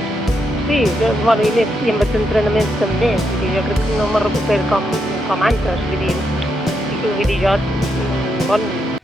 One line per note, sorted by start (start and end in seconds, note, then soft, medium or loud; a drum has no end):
0.00 0.25 E3 medium
0.00 0.25 G3 medium
0.00 0.27 B3 medium
0.00 0.24 E4 medium
0.00 0.26 E4 loud
0.00 3.72 B4 medium
0.00 0.24 D5 medium
0.00 0.28 E5 loud
0.00 0.24 G5 medium
0.26 1.23 D2 loud
0.26 0.55 D3 loud
0.26 0.56 F#3 loud
0.26 0.57 B3 loud
0.26 0.58 D4 loud
0.26 3.72 F#4 medium
0.26 0.57 F#4 loud
0.26 0.86 B4 medium
0.26 7.20 D5 medium
0.26 3.72 B5 medium
0.26 kick loud
0.26 closed hi-hat medium
0.56 0.84 D3 medium
0.56 0.84 F#3 loud
0.56 0.85 B3 loud
0.56 0.87 D4 loud
0.56 0.86 F#4 loud
0.84 1.13 D3 loud
0.84 1.13 F#3 loud
0.84 1.14 B3 loud
0.84 1.16 D4 loud
0.84 1.14 F#4 loud
0.84 1.44 D5 medium
0.84 snare medium
0.84 closed hi-hat medium
1.14 1.42 D3 medium
1.14 1.42 F#3 medium
1.14 1.42 B3 loud
1.14 1.46 D4 medium
1.14 1.43 F#4 loud
1.42 1.72 D3 loud
1.42 1.72 F#3 loud
1.42 1.72 B3 loud
1.42 1.75 D4 loud
1.42 1.72 F#4 loud
1.42 2.01 B4 medium
1.42 snare medium
1.42 closed hi-hat medium
1.72 2.01 D3 medium
1.72 2.01 F#3 medium
1.72 2.01 B3 medium
1.72 2.03 D4 loud
1.72 2.02 F#4 medium
2.01 2.73 D2 loud
2.01 2.30 D3 medium
2.01 2.29 F#3 loud
2.01 2.30 B3 loud
2.01 2.32 D4 loud
2.01 2.31 F#4 loud
2.01 2.60 B4 medium
2.01 kick loud
2.01 closed hi-hat medium
2.30 2.59 D3 medium
2.30 2.59 F#3 medium
2.30 2.59 B3 medium
2.30 2.61 D4 medium
2.30 2.59 F#4 loud
2.59 2.88 D3 loud
2.59 2.88 F#3 loud
2.59 2.88 B3 loud
2.59 2.90 D4 loud
2.59 2.89 F#4 medium
2.59 3.18 D5 medium
2.59 snare medium
2.59 closed hi-hat medium
2.88 3.16 A1 medium
2.88 3.17 D3 medium
2.88 3.17 F#3 loud
2.88 3.18 B3 medium
2.88 3.19 D4 medium
2.88 3.18 F#4 loud
3.18 3.45 B1 medium
3.18 3.47 D3 loud
3.18 3.46 F#3 loud
3.18 3.47 B3 loud
3.18 3.48 D4 medium
3.18 3.47 F#4 loud
3.18 3.76 E5 medium
3.18 snare medium
3.18 closed hi-hat medium
3.47 3.74 D2 medium
3.47 3.76 D3 medium
3.47 3.75 F#3 medium
3.47 3.75 B3 medium
3.47 3.78 D4 loud
3.47 3.75 F#4 medium
3.76 4.71 D2 loud
3.76 4.06 D3 medium
3.76 4.04 F#3 loud
3.76 4.06 A3 loud
3.76 4.06 C4 medium
3.76 4.06 D4 loud
3.76 4.06 F#4 medium
3.76 4.34 A4 loud
3.76 7.21 A4 medium
3.76 7.22 A5 medium
3.76 8.98 C6 medium
3.76 kick loud
3.76 crash loud
4.05 4.35 D3 medium
4.05 4.33 F#3 loud
4.05 4.35 A3 medium
4.05 4.35 C4 medium
4.05 4.35 D4 loud
4.05 4.35 F#4 loud
4.34 4.62 D3 medium
4.34 4.63 F#3 loud
4.34 4.64 A3 loud
4.34 4.65 C4 loud
4.34 4.64 D4 loud
4.34 4.64 F#4 loud
4.34 4.93 C5 medium
4.34 snare medium
4.34 closed hi-hat medium
4.64 4.91 D3 medium
4.64 4.91 F#3 medium
4.64 4.92 A3 medium
4.64 4.93 C4 medium
4.64 4.92 D4 medium
4.64 4.93 F#4 loud
4.92 5.20 D3 loud
4.92 5.21 F#3 medium
4.92 5.22 A3 loud
4.92 5.22 C4 loud
4.92 5.22 D4 loud
4.92 5.22 F#4 loud
4.92 5.49 A4 medium
4.92 snare medium
4.92 closed hi-hat medium
5.21 5.49 D3 medium
5.21 5.49 F#3 medium
5.21 5.50 A3 medium
5.21 5.51 C4 medium
5.21 5.50 D4 loud
5.21 5.50 F#4 medium
5.50 6.46 D2 loud
5.50 5.78 D3 medium
5.50 5.78 F#3 loud
5.50 5.80 A3 loud
5.50 5.80 C4 loud
5.50 5.79 D4 loud
5.50 5.80 F#4 loud
5.50 6.08 A4 loud
5.50 kick loud
5.50 closed hi-hat medium
5.79 6.07 D3 medium
5.79 6.07 F#3 medium
5.79 6.08 A3 loud
5.79 6.09 C4 loud
5.79 6.08 D4 loud
5.79 6.08 F#4 loud
6.08 6.36 D3 loud
6.08 6.36 F#3 loud
6.08 6.37 A3 loud
6.08 6.38 C4 medium
6.08 6.37 D4 loud
6.08 6.38 F#4 loud
6.08 6.66 C5 medium
6.08 snare medium
6.08 closed hi-hat medium
6.37 6.65 D3 medium
6.37 6.65 F#3 medium
6.37 6.67 A3 medium
6.37 6.67 C4 loud
6.37 6.66 D4 loud
6.37 6.67 F#4 loud
6.66 6.94 D3 loud
6.66 6.94 F#3 loud
6.66 6.95 A3 loud
6.66 6.96 C4 loud
6.66 6.95 D4 loud
6.66 6.95 F#4 loud
6.66 7.25 D5 medium
6.66 snare medium
6.66 closed hi-hat medium
6.95 7.22 D3 loud
6.95 7.23 F#3 loud
6.95 7.24 A3 medium
6.95 7.25 C4 loud
6.95 7.23 D4 loud
6.95 7.23 F#4 loud
7.24 8.20 C2 loud
7.24 7.52 C3 medium
7.24 7.52 E3 loud
7.24 7.53 A3 loud
7.24 7.53 C4 loud
7.24 7.54 E4 loud
7.24 8.98 A4 medium
7.24 7.83 C5 loud
7.24 8.98 C5 medium
7.24 8.98 E5 medium
7.24 kick loud
7.24 closed hi-hat medium
7.52 7.81 C3 medium
7.52 7.81 E3 loud
7.52 7.82 A3 medium
7.52 7.82 C4 loud
7.52 7.83 E4 medium
7.81 8.09 C3 loud
7.81 8.11 E3 loud
7.81 8.10 A3 loud
7.81 8.11 C4 loud
7.81 8.12 E4 loud
7.81 8.40 E5 medium
7.81 snare medium
7.81 closed hi-hat medium
8.10 8.39 C3 medium
8.10 8.40 E3 loud
8.10 8.40 A3 loud
8.10 8.40 C4 loud
8.10 8.42 E4 loud
8.40 8.67 C3 loud
8.40 8.69 E3 loud
8.40 8.68 A3 loud
8.40 8.69 C4 loud
8.40 8.70 E4 loud
8.40 8.97 C5 medium
8.40 snare medium
8.40 closed hi-hat medium
8.69 8.97 C3 medium
8.69 8.97 E3 medium
8.69 8.98 A3 medium
8.69 8.98 C4 medium
8.69 8.98 E4 loud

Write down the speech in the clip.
Sí, jo, bueno, i, més, i amb els entrenaments també. Vull dir, jo crec que no me recupero com, com antes. Vull dir, sí que, vull dir, jo, mm, bueno,